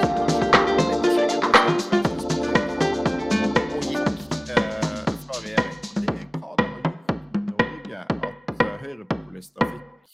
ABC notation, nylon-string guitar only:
X:1
M:4/4
L:1/16
Q:"Swing 16ths" 1/4=119
K:Dm
V:1 name="Nylon-string guitar"
z3 G G G c z F d f z g F z F | z3 D D D G z C A A, z A z2 D | z16 | z16 |
z16 |]